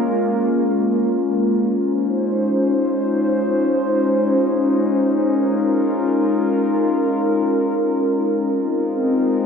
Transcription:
Already playing: G#3 A#3 C#4 F4 A#4
1.77 G#3 D#4 C5
5.16 F4 A#4
8.54 G#3 C4 D#4 F4 A#4

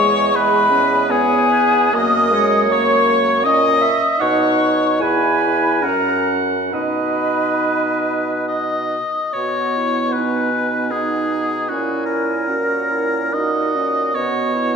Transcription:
Already playing: E2 G#3 C#5 D#5 C#6
0.34 G#3 B4 B5
0.71 C#4
1.09 B3 G#4 C#5 G#5
1.51 B4
1.93 F#2 A#3 A#4 D#5 D#6
2.32 G#3 C#5
2.70 A#3 C#5 C#6
3.44 A#2 C#4 D#5 D#6
3.81 E5
4.19 B2 D#4 C#5 F#5 C#6
5.00 E2 E4 B4 G#5 B5
5.83 F#2 C#4 A#4 F#5 A#5
6.72 B2 D#4 B4 D#5 B5
8.48 D#5
9.33 B2 B3 F#4 C#5 F#5
9.77 E4
10.13 D#4 B4 G#5
10.52 D#4
10.91 D#4 G#4 F#5
11.33 F#5
11.69 A#2 C#4 E4 F#4 G#5
12.06 A#4
12.47 C#4 F#4 F#5
12.91 E4
13.34 D#4 F#4 D#5 F#5
13.76 C#4
14.14 B2 B3 F#4 C#5 F#5
14.54 E4

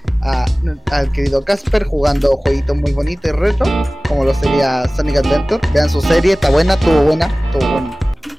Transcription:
0.08 A#1, kick
0.33 cross-stick
0.47 C2, kick, closed hi-hat
0.87 A1, kick, cross-stick
1.26 kick, closed hi-hat
1.67 F1, kick
2.07 F1, kick, closed hi-hat
2.46 C2, kick, cross-stick
2.86 A1, kick, closed hi-hat
3.25 A#1, kick
3.50 cross-stick
3.64 C2 F3 A#3 D4 A4, kick, closed hi-hat
4.05 A#1, kick, cross-stick
4.43 F3 A#3 D4 A4, kick, closed hi-hat
4.69 muted clean electric guitar stroke
4.85 G#1, kick
5.23 G#1 F3 C4 D#4 G#4, kick, closed hi-hat
5.49 cross-stick
5.63 D#2, kick, cross-stick
6.03 G#1 F3 C4 D#4 G#4, kick, open hi-hat
6.43 A#1, kick, crash
6.68 cross-stick
6.82 C2 F3 A#3 D4 A4, kick, closed hi-hat
7.22 A1, kick, cross-stick
7.61 F3 A#3 D4 A4, kick, closed hi-hat
7.85 muted clean electric guitar stroke
8.02 F1, kick

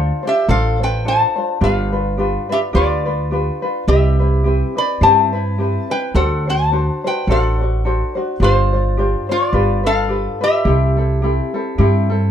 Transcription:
Already playing: D4 F4 A4 C5 D5
0.23 D4 F4 C5
0.27 G4 E5
0.48 A1 D4 F4 A4 C5 F5
0.80 D4 F4 B4 C5 G5
1.05 D4 F4 A4 C5 A5
1.36 D4 F4 C5
1.61 G1 D4 F4 G4 B4 F5
1.65 B4
1.92 D4 F4 B4
2.17 D4 F4 G4 B4
2.49 D4 F4 G4 B4 E5
2.73 D2 D4 F4 G4 B4 D5
3.06 D4 F4 B4
3.31 D4 F4 G4 B4
3.62 D4 F4 B4
3.88 C2 C4 E4 G4 B4 E5
4.20 C4 E4 B4
4.44 C4 E4 G4 B4
4.77 C4 E4 B4 D5 B5
5.01 G2 C4 E4 G4 B4 C5 A5
5.33 C4 E4 B4
5.58 C4 E4 G4 B4
5.90 C4 E4 B4 G5
6.14 D2 D4 F#4 A4 C5 F#5
6.47 D4 F#4 C5 A5
6.72 D4 F#4 A4 C5
7.04 D4 F#4 B4 C5 G5
7.27 A1 D4 F#4 A4 C5
7.32 F#5
7.60 D4 F#4 C5
7.85 D4 F#4 A4 C5
8.15 D4 F#4 C5
8.40 G1 D4 F4 G4 C5
8.44 C5
8.73 D4 F4 C5
8.97 D4 F4 G4 C5
9.29 D4 F4 C5 D5
9.53 G1 D4 F4 G4 B4
9.83 D4 F4 A4 B4 F5
10.08 D4 F4 G4 B4
10.41 D4 F4 G4 B4 E5
10.65 C2 C4 E4 G4 A4
10.97 C4 E4 A4
11.22 C4 E4 G4 A4
11.54 C4 E4 A4
11.78 G2 C4 E4 G4 A4
12.10 C4 E4 A4

